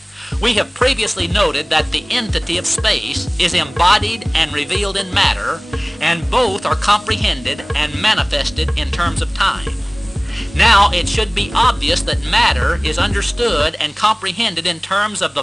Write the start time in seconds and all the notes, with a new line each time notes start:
0.32 A3 E4 F#4 B4 E5, kick, djembe tone
0.46 djembe slap
0.56 djembe tone
0.81 kick, cross-stick
1.06 cross-stick
1.19 djembe slap, djembe bass
1.31 kick, djembe tone
1.80 kick, cross-stick, djembe bass
1.92 djembe tone
2.29 F#5, kick, djembe tone
2.42 djembe slap
2.54 djembe tone
2.78 kick, cross-stick
3.16 djembe bass
3.27 kick
3.52 djembe tone
3.65 djembe slap
3.76 kick, cross-stick
3.90 djembe tone
4.01 djembe bass
4.26 G#3 B3 D#4 D#5, kick, djembe tone
4.39 djembe slap
4.50 djembe tone
4.75 kick, cross-stick
4.99 cross-stick
5.12 djembe slap, djembe bass
5.24 kick, djembe tone
5.73 kick, cross-stick, djembe bass
5.87 djembe tone
6.22 C#5, kick, djembe tone
6.35 djembe slap
6.47 djembe tone
6.72 kick, cross-stick
7.10 djembe bass
7.21 kick
7.45 djembe tone
7.59 djembe slap
7.70 kick, cross-stick
7.83 djembe tone
7.94 djembe bass
8.19 F#1 A3 C#4 E4 F#4 C#5, kick, djembe tone
8.33 djembe slap
8.44 muted conga, djembe tone
8.57 C#2, high conga, low conga
8.68 kick, cross-stick, muted conga
8.81 high conga
8.93 F#1, cross-stick, muted conga, high conga, low conga
9.06 djembe slap, high conga, djembe bass
9.17 kick, djembe tone, low conga
9.31 F#1, muted conga
9.55 F#1, muted conga, high conga
9.67 kick, cross-stick, djembe bass
9.79 F#1, muted conga, djembe tone
9.91 low conga
10.04 muted conga, high conga
10.16 F#1, kick, djembe tone
10.29 djembe slap
10.40 muted conga, djembe tone
10.54 C#2, low conga
10.65 kick, cross-stick
10.78 high conga
10.89 F#1, muted conga, high conga, low conga
11.02 high conga, djembe bass
11.14 kick, low conga
11.27 F#1, muted conga
11.39 high conga, djembe tone, low conga
11.52 F#1, muted conga, djembe slap
11.63 kick, cross-stick
11.76 F#1, muted conga, djembe tone
11.88 djembe bass
12.02 muted conga
12.13 F#1 D#5, kick, djembe tone
12.26 djembe slap
12.38 muted conga, djembe tone
12.50 C#2, high conga, low conga
12.62 kick, cross-stick, muted conga
12.75 high conga
12.86 F#1, cross-stick, muted conga, high conga, low conga
12.99 djembe slap, high conga, djembe bass
13.10 kick, djembe tone, low conga
13.24 F#1, muted conga
13.49 F#1, muted conga, high conga
13.60 kick, cross-stick, djembe bass